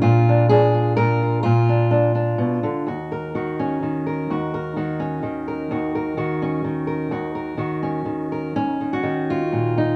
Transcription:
Already playing: D4 F4
0.02 A#2 F4
0.29 D4
0.49 D4 G#4
0.74 F4
0.97 A#2 A#4
1.22 F4
1.43 A#2 F4
1.69 D4
1.91 D4
2.15 D4
2.38 B2
2.63 D3
2.87 D#2 F#4
3.12 A#4
3.35 D#3 F#4
3.59 C#4
3.83 D#3
4.06 A#4
4.30 D#2 F#4
4.54 A#4
4.76 D#3 F#4
5.00 C#4
5.23 D#3
5.48 A#4
5.71 D#2 F#4
5.95 A#4
6.17 D#3 F#4
6.42 C#4
6.64 D#3
6.87 A#4
7.11 D#2 F#4
7.35 A#4
7.57 D#3 F#4
7.83 C#4
8.05 D#3
8.32 A#4
8.56 D#2 C#4
8.81 D#3
8.93 F#4
9.03 D#3
9.30 F4
9.52 A#2
9.78 D#4

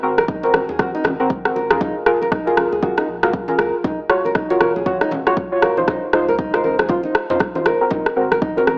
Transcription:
0.03 G#1 C4 F#4 A#4
0.18 A#4, cross-stick, muted conga
0.28 D#4, kick
0.43 C4 F#4 A#4, muted conga
0.54 G#1 A#4, cross-stick, high conga
0.69 D#2 G#4, muted conga
0.79 C4 F#4 A#4, kick, cross-stick, high conga
0.95 D#4, muted conga
1.04 G#1, cross-stick, high conga, low conga
1.20 C4 F#4 A#4
1.30 kick, muted conga
1.45 C4 F#4 A#4, cross-stick
1.56 G#1 A#4, muted conga
1.70 D#2 F4 G#4 A#4, cross-stick, high conga
1.81 D#4, kick, muted conga, low conga
2.06 F#1 F4 G#4 A#4, cross-stick
2.22 A#4, muted conga
2.32 D#4, kick, cross-stick
2.47 F4 G#4 A#4, muted conga
2.57 F#1 A#4, cross-stick, high conga
2.72 C#2 G#4, muted conga
2.82 F4 F#4 G#4 A#4, kick, high conga
2.97 D#4, cross-stick, muted conga
3.08 A#1
3.23 C#2 F4 F#4 G#4 A#4, cross-stick, low conga
3.33 kick, muted conga
3.48 F4 G#4 A#4, high conga
3.59 C#2 A#4, cross-stick, muted conga, high conga
3.84 D#4, kick, muted conga, low conga
4.10 D#1 F4 F#4 C#5, cross-stick
4.25 A#4, muted conga
4.35 D#4, kick, cross-stick
4.50 F4 F#4 A#4 C#5, muted conga
4.61 D#1 A#4, cross-stick, high conga
4.76 A#1 G#4, muted conga
4.86 F4 F#4 C#5, kick, high conga
5.01 D#4, cross-stick, muted conga
5.11 D#1, high conga, low conga
5.27 F4 F#4 C#5, cross-stick
5.37 kick, muted conga
5.52 F4 F#4 C#5
5.62 D#1 A#4, cross-stick, muted conga
5.77 A#1 D#4 F4 C5, high conga
5.88 D#4, kick, cross-stick, muted conga, low conga
6.13 C#2 D#4 F4 C5, cross-stick
6.28 A#4, muted conga
6.39 D#4, kick
6.54 D#4 F4 A#4 C5, cross-stick, muted conga
6.64 C#2 A#4, high conga
6.79 G#1 G#4, cross-stick, muted conga
6.89 D#4 F4 C5, kick, high conga
7.03 D#4, muted conga
7.15 cross-stick
7.30 F2 D#4 F4 C5, low conga
7.40 kick, cross-stick, muted conga
7.55 D#4 F4 C5, high conga
7.66 G#1 A#4, cross-stick, muted conga
7.81 C4 F#4 A#4
7.91 D#4, kick, muted conga, low conga
8.06 cross-stick
8.16 G#1 C4 F#4 A#4
8.31 A#4, cross-stick, muted conga
8.42 D#4, kick
8.57 C4 F#4 A#4, muted conga
8.67 G#1 A#4, cross-stick, high conga

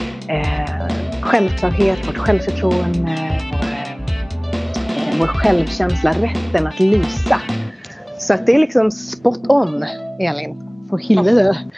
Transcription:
Already playing: C3 G3 A3 B3 E4
0.22 closed hi-hat
0.35 A1
0.44 A1 A3 C4 D4, kick, closed hi-hat
0.67 E2, closed hi-hat
0.80 D5
0.90 snare, closed hi-hat
1.03 E5
1.12 C2, snare, closed hi-hat
1.25 D4, snare
1.35 closed hi-hat
1.48 C4, kick
1.58 A1 A4, closed hi-hat
1.71 G4, kick
1.80 E4, snare, closed hi-hat
1.94 A1 A3
2.03 G3, snare, closed hi-hat
2.16 C2, snare
2.26 A3, kick, closed hi-hat
2.39 D5
2.49 E2, snare, closed hi-hat
2.62 E5
2.71 E5, snare, closed hi-hat
2.94 C2, closed hi-hat
3.07 D4
3.17 closed hi-hat
3.30 A2 C4, kick
3.39 A4, closed hi-hat
3.53 G1 G4, kick
3.62 E4, snare, closed hi-hat
3.75 A3
3.85 G3, closed hi-hat
3.98 A1
4.08 A1 A3, kick, closed hi-hat
4.30 E2, closed hi-hat
4.44 D5
4.53 snare, closed hi-hat
4.67 E5
4.76 C2, snare, closed hi-hat
4.89 D4, snare, closed hi-hat
4.99 snare, closed hi-hat
5.12 C4, snare, closed hi-hat
5.21 A1 A4, closed hi-hat
5.34 G4 E5, kick
5.44 E4, snare, closed hi-hat
5.57 A1 A3
5.67 G3, snare, closed hi-hat
5.80 C2
5.89 A3 G5, kick, closed hi-hat
6.03 G5
6.12 E2, snare, closed hi-hat
6.35 snare, closed hi-hat
6.58 C2, closed hi-hat
6.71 D4
6.81 closed hi-hat
6.94 C4, kick
7.03 A4, snare, closed hi-hat
7.16 G4, kick
7.26 E4, snare, closed hi-hat
7.39 A3
7.49 A2 G3, snare, closed hi-hat
7.71 C3 G3 A3 B3 E4, closed hi-hat
7.94 closed hi-hat
8.07 D5
8.17 closed hi-hat
8.30 E5
8.40 snare, closed hi-hat
8.53 snare
8.62 closed hi-hat
8.85 closed hi-hat
9.08 closed hi-hat
9.31 snare, closed hi-hat
9.44 snare
9.53 closed hi-hat
9.67 D5
9.76 snare, closed hi-hat
9.90 E5
9.99 E5, closed hi-hat
10.22 closed hi-hat
10.44 closed hi-hat
10.67 closed hi-hat
10.90 closed hi-hat
11.12 closed hi-hat
11.35 closed hi-hat
11.58 closed hi-hat

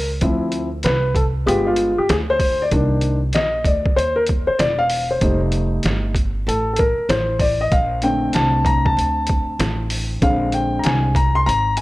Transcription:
Already playing: C#2
0.21 D2 F3 C4 E4, kick, closed hi-hat
0.52 closed hi-hat
0.83 C2 B4, snare, closed hi-hat
1.15 A4, kick, closed hi-hat
1.46 G1 G#3 B3 F4 G4, closed hi-hat
1.67 F4
1.76 closed hi-hat
1.98 G4, muted upright bass stroke
2.09 D2 G#4, snare, closed hi-hat
2.30 C5
2.40 kick, open hi-hat
2.62 D5
2.71 C2 D#3 A#3 D4, kick, closed hi-hat
3.01 closed hi-hat
3.33 A#1 D#5, snare, closed hi-hat
3.65 D2 D5, kick, closed hi-hat
3.86 kick
3.96 D#2 C5, closed hi-hat
4.16 A#4
4.27 kick, closed hi-hat
4.47 C5, muted upright bass stroke
4.59 E1 D5, snare, closed hi-hat
4.79 F5
4.90 open hi-hat
5.11 C5
5.21 F1 G3 A3 D#4, kick, closed hi-hat
5.52 closed hi-hat
5.83 G1, snare, closed hi-hat
6.15 kick, closed hi-hat
6.47 A1 A4, closed hi-hat
6.73 A4, closed hi-hat
6.79 A#4, kick
6.98 muted upright bass stroke
7.09 A1 C5, snare, closed hi-hat
7.39 D5, kick, open hi-hat
7.61 D#5
7.72 A#1 F5, kick, closed hi-hat
8.02 D3 A3 C4 G5, closed hi-hat
8.33 C2 A5, snare, closed hi-hat
8.65 A#5, kick, closed hi-hat
8.85 A5, kick
8.97 D2, closed hi-hat
9.27 kick, closed hi-hat
9.59 A1, snare, closed hi-hat
9.90 open hi-hat
10.22 A#1 D3 G#3 C4 F5, kick, closed hi-hat
10.52 G5, closed hi-hat
10.79 A#5
10.84 C2 G#5, snare, closed hi-hat
11.15 A#5, kick, closed hi-hat
11.35 C6
11.46 G#1 A#5, closed hi-hat
11.77 G#5, closed hi-hat

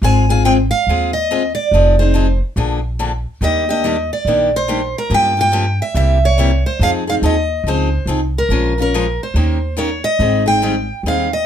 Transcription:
0.02 G#1 G#3 C4 F4 G#4 G#5
0.29 C4 F4 G#4 G#5
0.45 G#3 C4 F4 G#4 G5
0.71 F5
0.87 D#2 G#3 C4 F4 G#4
1.13 D#5
1.31 G#3 C4 F4 G#4
1.55 D5
1.71 F1 F3 C4 D#4 G#4
1.99 C4 D#4 G#4 C5
2.14 F3 C4 D#4 G#4
2.56 A#1 D3 F3 A#3 D4 G#4
2.99 D3 F3 A#3 D4 G#4
3.41 D#2 D#3 G3 A#3 D4 G4 D#5
3.69 A#3 D4 G4 D#5
3.84 D#3 G3 A#3 D4 G4
4.13 D5
4.25 A#1 D#3 G3 A#3 D4 G4
4.56 C5
4.68 D#3 G3 A#3 D4 G4
4.98 A#4
5.10 G2 C#3 F3 A#3 F4 G4
5.14 G5
5.37 A#3 F4 G4 G5
5.52 C#3 F3 A#3 F4 G4
5.82 E5
5.94 C2 C3 G3 A#3 E4 G4 E5
6.25 C#5
6.38 C3 G3 A#3 E4 G4
6.66 C5
6.79 F2 F3 C4 D#4 G#4 F5
7.07 C4 D#4 G#4 F5
7.22 D#2 F3 C4 D#4 G#4 D#5
7.64 C#2 F3 C4
7.68 D#4 G#4 C5
8.06 C2 F3 C4 D#4 G#4
8.38 A#4
8.49 A#1 F3 G#3 C#4 F4 A#4
8.78 C#4 F4 A#4
8.94 F3 G#3 C#4 F4 A#4
9.23 C5
9.34 D#2 D#3 A#3 C#4 G4 A#4
9.77 D#3 A#3 C#4 G4 A#4 C#5
10.04 D#5
10.19 G#1 D#3 G3 C4 D#4 G#4
10.46 C4 D#4 G#4 G5
10.62 D#3 G3 C4 D#4 G#4
11.03 D#2 D#3 G3 C4 D#4 G#4
11.08 F5
11.33 D#5

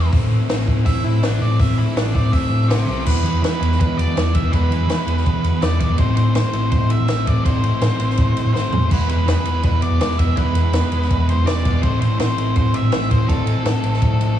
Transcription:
Already playing: E2 E3 G#3 B3 E4
0.12 A1 A2 E3 A3 C4 E4, kick, open hi-hat
0.31 A2
0.48 A1 A2 E3 A3 C4 E4, snare, open hi-hat
0.59 snare
0.67 A2 E3 A3 C4 E4, kick
0.85 A1 A2 E3 A3 C4 E4 E5, kick, open hi-hat
1.03 A2 E4
1.21 A1 A2 E3 A3 C4 D4 E4, snare, open hi-hat
1.40 A2 E3 A3 C4 E4 D5
1.59 A1 A2 E3 A3 C4 E4 E5, kick, open hi-hat
1.76 A2 E4
1.95 A1 A2 E3 A3 C4 D4 E4, snare, open hi-hat
2.13 A2 E3 A3 C4 E4 D5, kick
2.32 A1 A2 E3 A3 C4 E4 E5, kick, open hi-hat
2.49 A2
2.68 A1 A2 E3 A3 C4 E4 C5, snare, open hi-hat
2.87 B1 A2 E3 A3 C4 E4
3.04 E2 E3 G#3 B3 E4 B4, kick, crash
3.23 E3 G#3 B3 E4, ride
3.32 E2
3.41 E3 G#3 B3 E4 B4, snare, ride
3.59 E2 G#3 B3 E4, ride
3.72 snare
3.80 E3 B4, kick, ride
3.97 E2 D5, ride
4.06 E3
4.15 E2 E3 G#3 B3 E4, snare, ride
4.34 E3 G#3 B3 E4 E5, kick, ride
4.42 E2
4.52 E3 G#3 B3 E4 B4, kick, ride
4.69 E3 G#3 B3 E4, ride
4.78 E2
4.86 E3 G#3 B3 E4, snare, ride
5.06 E2 G#3 B3 E4, ride
5.18 snare
5.26 E3, kick, ride
5.43 E2, ride
5.51 E3
5.61 E2 E3 G#3 B3 E4 D5, snare, ride
5.80 E3 G#3 B3 E4 D5, kick, ride
5.88 E2
5.98 A1 A2 E3 A3 C4 E4 C5, kick, ride
6.16 A2 A3 C4 E4 C5, ride
6.26 A1
6.35 A2 E3 A3 C4 E4 C5, snare, ride
6.53 A1 A3 C4 E4, ride
6.71 A2 C5, kick, ride
6.90 A1 E5, ride
7.00 A2
7.08 A1 A2 E3 A3 C4 E4, snare, ride
7.26 A2 A3 C4 E4 D5, kick, ride
7.35 A1
7.44 A1 A2 E3 A3 C4 E4 C5, kick, ride
7.62 A2 A3 C4 E4, ride
7.72 A1
7.81 A2 E3 A3 C4 E4, snare, ride
7.99 A1 A3 C4 E4, ride
8.10 snare
8.17 A2, kick, ride
8.35 A1, ride
8.45 A2
8.52 A2 E3 A3 C4 E4 C5, snare
8.71 E1 A3 C4 E4, floor tom
8.90 E1 E3 G#3 B3 E4 B4, kick, splash, crash
9.07 E2 G#3 B3 E4 B4, ride
9.17 E1
9.26 E2 E3 G#3 B3 E4 B4, snare, ride
9.44 E1 G#3 B3 E4, ride
9.63 E2 B4, kick, ride
9.80 E1 D5, ride
9.90 E2
9.99 E1 E3 G#3 B3 E4, snare, ride
10.11 snare
10.17 E2 G#3 B3 E4 E5, kick, ride
10.26 E1
10.35 E1 E3 G#3 B3 E4 B4, kick, ride
10.53 E2 G#3 B3 E4, ride
10.62 E1
10.71 E2 E3 G#3 B3 E4, snare, ride
10.89 E1 G#3 B3 E4, ride
11.02 snare
11.10 E2, kick, ride
11.27 E1 C5, ride
11.37 E2
11.44 E1 E3 G#3 B3 E4 D5, snare, ride
11.57 snare
11.63 E2 G#3 B3 E4, kick, ride
11.72 E1
11.82 A1 A2 E3 A3 C4 E4 C5, kick, ride
12.00 A2 A3 C4 E4 C5, ride
12.09 A1
12.18 A2 E3 A3 C4 E4 C5, snare, ride
12.36 A1 A3 C4 E4, ride
12.56 A2 C5, kick, ride
12.73 A1 E5, ride
12.81 A2
12.91 A1 A2 E3 A3 C4 E4, snare, ride
13.02 snare
13.09 A2 A3 C4 E4 C5, kick, ride
13.19 A1
13.27 A1 A2 E3 A3 C4 E4 A4, kick, ride
13.45 A2 A3 C4 E4, ride
13.56 A1
13.63 A2 E3 A3 C4 E4, snare, ride
13.83 A1 A3 C4 E4, ride
13.94 snare
14.02 A2, kick, ride
14.20 A1, ride

